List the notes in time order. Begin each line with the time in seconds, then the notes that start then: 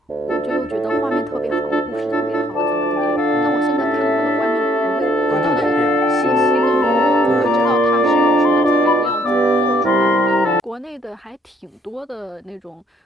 0.09 D2
0.29 D4 F4 A4
0.50 D4 F4 A4
0.71 A2
0.89 D4 F4 A4
1.11 D4 F4 A4
1.31 D2
1.50 D4 F4 A4
1.71 D4 F4 A4
1.92 A2
2.12 D4 F4 A4
2.33 D4 F4 A4
2.54 D2 D4 F4 D5 A5
2.96 G5
3.16 D3 A4 F5
3.56 D5
3.78 A2 C#4 G4 A4 E5
3.98 C#4
4.18 D4
4.39 A3 E4
4.60 C#4
4.79 C#4 E5
5.00 D2 D4 F4 A4 F5
5.32 G5
5.42 A5
5.62 D3 D4 F4 A4 F5
6.02 G5
6.23 D2 C4 F#4 A4 A5
6.55 A#5
6.63 C6
6.82 G2 A#3 G4 A#5
7.04 D4
7.24 C4
7.43 A#2 A#3 F4 D5 A#5
7.65 C6
7.85 D6
8.05 F2 D4 A#5
8.44 C6
8.64 B2 F4 D5 D6
8.86 B5
9.04 E6
9.24 G2 B3 G4 D5 D6
9.84 C3 G3 E4 A#4 C6
10.26 A#5
10.45 D3 F3 F4 A4 A5